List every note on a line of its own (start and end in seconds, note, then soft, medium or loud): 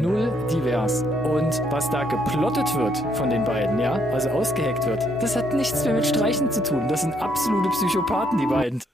0.00 0.54 B3 soft
0.00 0.32 D#4 soft
0.00 0.61 B4 soft
0.08 3.02 B1 soft
0.08 1.13 B4 medium
0.34 0.84 D#4 soft
0.59 1.04 E4 soft
0.85 1.37 D#4 soft
1.12 3.25 F#4 soft
1.12 1.65 D#5 medium
1.38 1.88 D#4 soft
1.64 2.12 C#4 soft
1.64 2.58 G#5 medium
1.89 2.36 D#4 soft
2.13 2.58 C#4 soft
2.37 2.80 D#4 soft
2.57 2.97 C#4 soft
2.57 3.02 F#5 soft
2.81 3.07 D#4 soft
3.03 5.76 B1 soft
3.03 3.97 E5 medium
3.26 3.71 F#4 soft
3.49 3.87 G#4 soft
3.72 4.15 F#4 soft
3.94 5.76 G#4 soft
3.94 4.42 D#5 medium
4.17 4.60 F#4 soft
4.39 4.82 C#4 soft
4.39 5.30 E5 medium
4.61 5.04 F#4 soft
4.83 7.20 C#4 soft
5.05 5.49 F#4 soft
5.27 5.66 E4 soft
5.27 5.74 D#5 medium
5.50 6.20 F#4 soft
5.72 8.53 D2 soft
5.72 6.44 D5 medium
5.96 6.44 E4 soft
6.21 6.64 F#4 soft
6.46 6.96 E4 soft
6.71 8.58 F#4 soft
6.71 7.23 F#5 medium
6.97 7.44 E4 soft
7.21 7.67 C#4 soft
7.21 8.14 B5 medium
7.45 7.89 E4 soft
7.68 8.63 C#4 soft
7.90 8.32 E4 soft
8.11 8.48 D4 soft
8.11 8.59 A5 medium
8.33 8.63 E4 soft
8.54 8.63 D2 soft
8.54 8.63 G5 medium